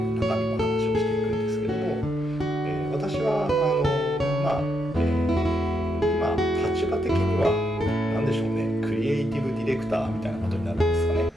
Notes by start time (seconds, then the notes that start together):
Already playing: A2 F#4
0.22 C#5
0.59 A4
0.95 G#4
1.33 A4
1.68 C#4 F#4
2.03 D3
2.40 F#4
3.14 C#5
3.49 B4
3.85 A4
4.20 C#3 C#5
4.58 D3
4.94 E2 G#3 B3 E4
5.29 E4
5.37 F#4
5.45 E4
6.02 G#4
6.38 F#4
7.09 F#2 E4
7.45 G#2 G#4
7.81 A4
7.86 A2 C#4 E4
9.32 E4
9.70 E4
10.05 G#2
10.41 F#2
10.78 E2 G#4
11.15 E4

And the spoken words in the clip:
中身も話をしていくんですけども、えー私はあのまあ、えー今立場的には何でしょうねクリエイティブディレクターみたいなことになるんですかね。